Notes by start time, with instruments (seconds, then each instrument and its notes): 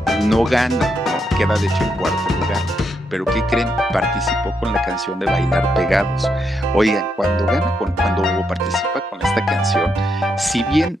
0.07 upright bass E2, cavaquinho E4 G4 B4, steel pan E5 G5, cross-stick, closed hi-hat
0.21 closed hi-hat
0.32 kick, closed hi-hat
0.46 cross-stick
0.57 closed hi-hat
0.70 cavaquinho E4 G4 B4, closed hi-hat
0.81 steel pan E5 A5, kick, cross-stick, closed hi-hat
0.95 cavaquinho E4 G4 B4
1.06 steel pan F#5 A#5, cross-stick, closed hi-hat
1.13 steel pan A#5
1.19 steel pan A#5, closed hi-hat
1.27 steel pan A#5, closed hi-hat
1.31 upright bass F#2, cavaquinho F#4 A#4 C#5, steel pan A#5, kick
1.44 steel pan A#5
1.50 steel pan A#5
1.55 steel pan A#5, closed hi-hat
1.67 cavaquinho F#4 A#4 E5, steel pan A#5, closed hi-hat
1.74 steel pan A#5
1.79 steel pan A#5, kick, closed hi-hat
1.90 steel pan A#5
1.95 upright bass F#2, steel pan A#5
2.04 upright bass F#2, cavaquinho F#4 A#4 C#5, steel pan A#5, cross-stick, closed hi-hat
2.11 steel pan A#5
2.17 steel pan A#5, closed hi-hat
2.26 upright bass F2, steel pan A#5, kick, closed hi-hat
2.31 cavaquinho F4 A4 C5, steel pan A#5
2.41 steel pan A#5, cross-stick
2.48 steel pan A#5
2.54 steel pan A#5, closed hi-hat
2.67 cavaquinho F4 A4 C5, closed hi-hat
2.78 kick, crash
3.27 upright bass A#1, cavaquinho F4 A#4 D5, steel pan A#4 D5
3.52 steel pan D5 F5
3.66 cavaquinho F4 A#4 D5
3.78 steel pan D5 G5
3.90 upright bass A#1
4.02 upright bass A#1, cavaquinho F4 A#4 F5, steel pan F5 G#5
4.27 steel pan F5 A#5
4.65 cavaquinho F4 A#4 D5
4.76 steel pan F5 G#5
4.90 cavaquinho F4 A#4 D5
5.26 upright bass C2, cavaquinho E4 G4 C5, steel pan E5 G5
5.52 steel pan D5 F5
5.64 cavaquinho E4 G4 C5
5.76 steel pan C5 E5
5.88 upright bass C2
5.99 upright bass C2, cavaquinho E4 G4 C5
6.23 steel pan C5 E5
6.62 cavaquinho E4 G4 C5
6.87 cavaquinho E4 G4 C5
7.23 upright bass F2, cavaquinho F4 A#4 C5, steel pan C5 D#5
7.48 steel pan D5 F5
7.61 cavaquinho F4 A#4 C5
7.86 upright bass F2
7.97 upright bass F2, cavaquinho F4 A#4 D5, steel pan F5 G#5
8.24 steel pan F5 A#5
8.60 cavaquinho F4 A#4 C5
8.74 steel pan F5 A#5
8.84 cavaquinho F4 A#4 C5
9.21 upright bass G2, cavaquinho D4 G4 B4, steel pan G5 B5
9.48 steel pan F5 G#5
9.59 cavaquinho D4 G4 D5
9.74 steel pan D5 G5
9.85 upright bass G2
9.95 upright bass G2, cavaquinho D4 G4 B4
10.22 steel pan D5 G5
10.30 steel pan G5
10.38 steel pan G5
10.44 upright bass D2, steel pan G5
10.50 steel pan G5
10.57 cavaquinho D4 G4 D5, steel pan G5
10.66 upright bass F2, steel pan G5
10.73 steel pan G5
10.80 cavaquinho D4 G4 B4, steel pan G5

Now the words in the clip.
no gana ¿no? Queda de hecho en cuarto lugar. Pero ¿qué creen? Participó con la canción de Bailar Pegados. Oigan, cuando gana, con, cuando participa con esta canción, si bien